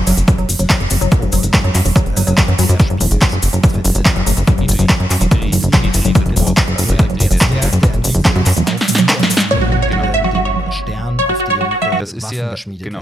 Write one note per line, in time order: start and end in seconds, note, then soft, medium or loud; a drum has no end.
0.07 0.13 F#1 loud
0.07 0.14 F#3 medium
0.07 open hi-hat loud
0.07 cabasa medium
0.17 0.23 F#1 medium
0.17 closed hi-hat medium
0.17 cabasa medium
0.28 0.35 F#3 medium
0.28 kick loud
0.28 closed hi-hat medium
0.28 cabasa soft
0.38 0.44 F#1 medium
0.38 0.46 F#3 loud
0.38 closed hi-hat soft
0.49 0.55 F#1 medium
0.49 open hi-hat loud
0.49 cabasa loud
0.59 0.65 F#1 medium
0.59 0.67 F#3 medium
0.59 closed hi-hat medium
0.59 cabasa medium
0.70 0.77 F#3 loud
0.70 kick loud
0.70 clap loud
0.70 closed hi-hat soft
0.70 cabasa soft
0.80 0.86 F#1 medium
0.80 closed hi-hat soft
0.90 0.97 F#1 loud
0.90 0.98 F#3 medium
0.90 open hi-hat loud
0.90 cabasa loud
1.01 1.07 F#1 medium
1.01 1.09 F#3 medium
1.01 closed hi-hat medium
1.01 cabasa medium
1.11 kick loud
1.11 closed hi-hat soft
1.11 cabasa soft
1.22 1.28 F#1 medium
1.22 1.30 F#3 medium
1.22 closed hi-hat soft
1.32 1.39 F#1 loud
1.32 1.40 F#3 loud
1.32 open hi-hat loud
1.32 cabasa medium
1.43 1.49 F#1 medium
1.43 closed hi-hat medium
1.43 cabasa medium
1.54 1.61 F#3 medium
1.54 kick loud
1.54 clap loud
1.54 closed hi-hat soft
1.54 cabasa soft
1.64 1.70 F#2 medium
1.64 1.72 F#3 loud
1.64 closed hi-hat soft
1.75 1.81 F#2 loud
1.75 clap soft
1.75 open hi-hat loud
1.75 cabasa medium
1.85 1.91 E1 medium
1.85 1.93 F#3 medium
1.85 open hi-hat medium
1.85 cabasa medium
1.96 2.03 F#3 loud
1.96 kick loud
1.96 closed hi-hat medium
1.96 cabasa soft
2.06 2.12 F#1 medium
2.06 closed hi-hat soft
2.17 2.23 G1 loud
2.17 2.20 F#3 loud
2.17 open hi-hat loud
2.17 cabasa medium
2.27 2.33 F#1 medium
2.27 2.32 F#3 loud
2.27 closed hi-hat medium
2.27 cabasa medium
2.38 2.41 G3 medium
2.38 kick loud
2.38 clap loud
2.38 closed hi-hat soft
2.38 cabasa soft
2.48 2.54 F#2 medium
2.48 2.53 E3 medium
2.48 closed hi-hat soft
2.59 2.65 F#2 loud
2.59 2.64 F#3 loud
2.59 open hi-hat loud
2.59 cabasa medium
2.69 2.75 F#2 medium
2.69 closed hi-hat soft
2.69 cabasa soft
2.79 kick loud
2.79 closed hi-hat soft
2.79 cabasa soft
2.90 2.96 F#1 medium
2.90 2.97 F#3 medium
2.90 closed hi-hat soft
3.01 3.07 E1 loud
3.01 3.05 F#3 medium
3.01 open hi-hat loud
3.01 cabasa medium
3.11 3.17 F#1 medium
3.11 closed hi-hat soft
3.11 cabasa soft
3.22 3.29 F#3 medium
3.22 kick loud
3.22 clap loud
3.22 closed hi-hat soft
3.22 cabasa soft
3.32 3.38 F#1 loud
3.32 3.37 F#3 medium
3.32 closed hi-hat soft
3.42 3.49 F#1 medium
3.42 open hi-hat loud
3.42 cabasa medium
3.53 3.59 F#1 medium
3.53 3.60 F#3 medium
3.53 closed hi-hat medium
3.53 cabasa soft
3.63 3.68 F#3 medium
3.63 kick loud
3.63 closed hi-hat medium
3.63 cabasa soft
3.74 3.80 F#1 medium
3.74 closed hi-hat soft
3.84 3.91 F#1 loud
3.84 3.92 F#3 medium
3.84 open hi-hat loud
3.84 cabasa medium
3.95 4.01 F#1 medium
3.95 4.00 F#3 medium
3.95 closed hi-hat medium
3.95 cabasa soft
4.05 kick loud
4.05 clap loud
4.05 closed hi-hat soft
4.05 cabasa soft
4.16 4.22 F#1 medium
4.16 4.23 F#3 medium
4.16 closed hi-hat soft
4.26 4.33 F#1 loud
4.26 4.31 F#3 medium
4.26 open hi-hat loud
4.26 cabasa medium
4.37 4.43 F#1 loud
4.37 closed hi-hat medium
4.37 cabasa medium
4.47 4.55 F#3 medium
4.47 kick loud
4.47 closed hi-hat medium
4.47 cabasa soft
4.58 4.64 F#1 medium
4.58 4.63 F#3 medium
4.58 closed hi-hat soft
4.68 4.75 F#1 loud
4.68 open hi-hat loud
4.68 cabasa medium
4.79 4.85 F#1 medium
4.79 4.86 F#3 medium
4.79 closed hi-hat medium
4.79 cabasa medium
4.89 4.94 F#3 medium
4.89 kick loud
4.89 clap loud
4.89 closed hi-hat medium
4.89 cabasa soft
5.00 5.06 F#2 medium
5.00 closed hi-hat soft
5.10 5.17 F#2 loud
5.10 5.18 F#3 medium
5.10 clap soft
5.10 open hi-hat loud
5.10 cabasa medium
5.21 5.27 E1 medium
5.21 5.26 F#3 medium
5.21 closed hi-hat medium
5.21 cabasa medium
5.31 kick loud
5.31 closed hi-hat medium
5.31 cabasa soft
5.42 5.48 F#1 medium
5.42 5.49 F#3 medium
5.42 closed hi-hat soft
5.52 5.58 F#1 loud
5.52 5.57 F#3 medium
5.52 open hi-hat loud
5.52 cabasa medium
5.63 5.69 F#1 medium
5.63 closed hi-hat medium
5.63 cabasa soft
5.73 5.81 F#3 medium
5.73 kick loud
5.73 clap loud
5.73 closed hi-hat medium
5.73 cabasa soft
5.84 5.90 F#1 medium
5.84 5.89 F#3 medium
5.84 closed hi-hat soft
5.94 6.00 F#1 loud
5.94 open hi-hat loud
5.94 cabasa medium
6.05 6.11 F#1 medium
6.05 6.12 F#3 medium
6.05 closed hi-hat medium
6.05 cabasa soft
6.15 6.20 F#3 medium
6.15 kick loud
6.15 closed hi-hat medium
6.15 cabasa soft
6.26 6.32 F#1 medium
6.26 closed hi-hat soft
6.36 6.42 E1 loud
6.36 6.44 F#3 medium
6.36 open hi-hat loud
6.36 cabasa medium
6.47 6.53 F#1 medium
6.47 6.52 F#3 medium
6.47 closed hi-hat medium
6.47 cabasa medium
6.56 kick loud
6.56 clap loud
6.56 closed hi-hat medium
6.56 cabasa soft
6.68 6.74 F#1 medium
6.68 6.75 F#3 medium
6.68 closed hi-hat soft
6.78 6.84 F#1 loud
6.78 6.83 F#3 medium
6.78 open hi-hat loud
6.78 cabasa medium
6.89 6.95 F#1 medium
6.89 closed hi-hat medium
6.89 cabasa soft
6.99 7.07 F#3 medium
6.99 kick loud
6.99 closed hi-hat medium
6.99 cabasa soft
7.10 7.16 F#1 medium
7.10 7.15 F#3 medium
7.10 closed hi-hat soft
7.20 7.26 F#1 medium
7.20 open hi-hat loud
7.20 cabasa medium
7.31 7.37 F#1 medium
7.31 7.38 F#3 medium
7.31 closed hi-hat medium
7.31 cabasa medium
7.41 7.46 F#3 medium
7.41 kick loud
7.41 clap loud
7.41 closed hi-hat medium
7.41 cabasa soft
7.52 7.58 F#1 medium
7.52 closed hi-hat soft
7.62 7.68 F#1 loud
7.62 7.69 F#3 medium
7.62 open hi-hat loud
7.62 cabasa medium
7.72 7.79 F#1 medium
7.72 7.77 F#3 medium
7.72 closed hi-hat medium
7.72 cabasa medium
7.83 kick loud
7.83 closed hi-hat medium
7.83 cabasa soft
7.94 8.00 F#1 medium
7.94 8.01 F#3 medium
7.94 closed hi-hat soft
8.04 8.10 F#1 loud
8.04 8.09 F#3 medium
8.04 open hi-hat loud
8.04 cabasa loud
8.14 8.21 F#1 medium
8.14 closed hi-hat medium
8.14 cabasa soft
8.25 8.32 F#3 medium
8.25 kick loud
8.25 clap loud
8.25 closed hi-hat medium
8.25 cabasa soft
8.36 8.42 F#2 loud
8.36 8.40 F#3 medium
8.36 closed hi-hat soft
8.46 8.52 F#2 loud
8.46 clap soft
8.46 open hi-hat loud
8.46 cabasa medium
8.56 8.63 E1 medium
8.56 8.64 F#3 medium
8.56 closed hi-hat medium
8.56 cabasa medium
8.67 8.72 F#3 medium
8.67 snare medium
8.67 closed hi-hat medium
8.67 cabasa soft
8.77 snare medium
8.77 closed hi-hat soft
8.88 8.93 G3 medium
8.88 open hi-hat loud
8.88 cabasa loud
8.95 9.03 F#3 loud
8.95 snare medium
8.95 closed hi-hat medium
8.95 cabasa medium
9.09 snare medium
9.09 clap loud
9.09 closed hi-hat medium
9.09 cabasa soft
9.19 9.27 F#3 loud
9.19 snare loud
9.19 closed hi-hat soft
9.30 9.35 F#3 medium
9.30 open hi-hat loud
9.30 cabasa medium
9.37 9.48 G3 medium
9.37 snare loud
9.37 closed hi-hat medium
9.37 cabasa soft
9.51 9.56 C#5 loud
9.51 impact medium
9.61 9.69 F#3 medium
9.61 9.67 F#4 medium
9.72 9.77 F#3 medium
9.72 9.77 F#4 medium
9.82 9.88 C#5 medium
9.93 10.00 F#3 medium
9.93 9.98 F#4 medium
10.03 10.08 F#3 medium
10.03 10.09 F#4 medium
10.14 10.19 E5 loud
10.24 10.32 F#3 medium
10.24 10.29 F#4 medium
10.35 10.40 F#3 medium
10.35 10.40 F#4 medium
10.45 11.10 C#5 loud
10.56 10.63 F#3 medium
10.66 10.71 F#3 medium
10.87 10.95 F#3 medium
10.98 11.03 F#3 medium
11.19 11.26 F#3 medium
11.19 11.24 C#5 loud
11.29 11.34 F#3 medium
11.29 11.34 F#4 medium
11.40 11.45 F#4 medium
11.50 11.58 F#3 medium
11.50 11.55 C#5 medium
11.61 11.66 F#3 medium
11.61 11.66 F#4 medium
11.71 11.76 F#4 medium
11.82 11.89 F#3 medium
11.82 11.87 E5 loud
11.92 11.97 F#3 medium
11.92 11.97 F#4 medium